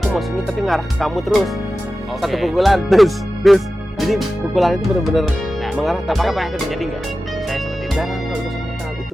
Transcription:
0.00 1.31 A#1 medium
0.00 1.30 A#2 medium
0.00 1.30 F3 medium
0.00 2.63 A#3 soft
0.00 1.31 C#4 medium
0.00 1.13 F4 medium
0.00 1.33 A#4 medium
0.00 1.14 A#4 medium
0.00 0.09 C5 medium
0.00 0.23 F5 soft
0.00 kick medium
0.00 closed hi-hat medium
0.09 1.17 C#5 medium
0.47 closed hi-hat soft
0.90 kick medium
0.90 closed hi-hat soft
1.31 2.62 G#2 medium
1.31 2.63 F#3 medium
1.31 2.45 A#3 medium
1.31 3.94 C#4 soft
1.31 2.45 D#4 medium
1.31 2.46 F#4 medium
1.31 3.93 G#4 medium
1.31 2.46 G#4 medium
1.31 closed hi-hat medium
1.35 1.75 G#1 medium
1.35 1.41 C5 medium
1.35 cross-stick medium
1.42 2.50 C#5 medium
1.78 2.18 F1 medium
1.78 closed hi-hat soft
2.22 2.62 F#1 medium
2.22 closed hi-hat soft
2.64 3.93 G#1 medium
2.64 3.93 G#2 medium
2.64 3.95 F3 soft
2.64 3.95 G#3 soft
2.64 3.77 F4 medium
2.64 3.77 G#4 medium
2.64 3.77 C#5 medium
2.64 kick medium
2.64 closed hi-hat medium
3.09 closed hi-hat soft
3.53 closed hi-hat soft
3.97 4.38 G#1 medium
3.97 5.25 G#2 medium
3.97 5.27 D#3 soft
3.97 6.57 G#3 soft
3.97 5.27 C4 soft
3.97 5.09 D#4 medium
3.97 6.58 G#4 medium
3.97 5.09 G#4 medium
3.97 4.05 B4 medium
3.97 snare soft
4.05 5.12 C5 medium
4.21 snare soft
4.41 4.81 A#1 medium
4.62 mid tom medium
4.84 5.25 C2 medium
4.84 mid tom medium
5.06 floor tom medium
5.26 6.56 C#2 medium
5.26 6.56 C#3 soft
5.26 6.59 F3 medium
5.26 9.10 C#4 soft
5.26 6.39 F4 medium
5.26 6.39 G#4 medium
5.26 5.35 C5 medium
5.26 kick medium
5.26 splash medium
5.31 6.18 A#4 medium
5.31 6.43 C#5 medium
5.72 closed hi-hat soft
6.15 7.08 B4 medium
6.15 kick medium
6.15 closed hi-hat soft
6.59 7.00 F1 medium
6.59 7.90 D#3 medium
6.59 7.71 A3 medium
6.59 7.90 A3 soft
6.59 7.71 D#4 soft
6.59 7.90 F4 medium
6.59 7.72 F4 soft
6.59 7.72 G#4 soft
6.59 7.72 C#5 medium
6.59 cross-stick medium
6.59 closed hi-hat medium
7.03 7.44 F#1 medium
7.03 7.10 C#5 medium
7.03 closed hi-hat soft
7.27 7.47 D#5 medium
7.47 7.88 G#1 medium
7.47 7.93 C#5 medium
7.47 closed hi-hat soft
7.89 9.10 A#1 medium
7.89 9.10 A#2 soft
7.89 9.10 F3 medium
7.89 9.02 C#4 medium
7.89 9.02 F4 medium
7.89 9.03 A#4 medium
7.89 9.10 A#4 medium
7.89 9.10 F5 medium
7.89 kick medium
7.89 closed hi-hat medium
7.94 9.10 A#3 soft
8.35 closed hi-hat soft
8.79 closed hi-hat soft

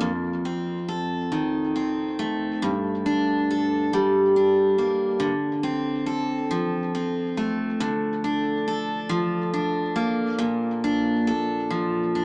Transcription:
0.00 2.62 F2 medium
0.00 1.31 F3 medium
0.00 0.11 A#3 medium
0.00 0.88 A4 medium
0.45 1.74 C4 medium
0.89 3.50 A4 medium
1.32 2.72 D#3 medium
1.76 2.72 C4 medium
2.19 3.96 A3 medium
2.62 5.23 G2 medium
3.06 4.36 D4 medium
3.50 6.06 A4 medium
3.93 5.32 G3 medium
4.36 5.63 D4 medium
4.78 5.31 A#3 medium
5.20 7.80 D3 medium
5.63 6.94 C4 medium
6.06 8.67 A4 medium
6.51 9.09 F3 medium
6.95 7.90 C4 medium
7.37 9.95 A3 medium
7.80 10.38 D3 medium
8.24 9.53 D4 medium
8.68 11.27 A4 medium
9.09 11.70 F3 medium
9.54 10.84 D4 medium
9.96 11.30 A#3 medium
10.39 12.24 A#2 medium
10.84 12.15 D4 medium
11.27 12.24 A4 medium
11.70 12.24 F3 medium
12.15 12.24 D4 medium

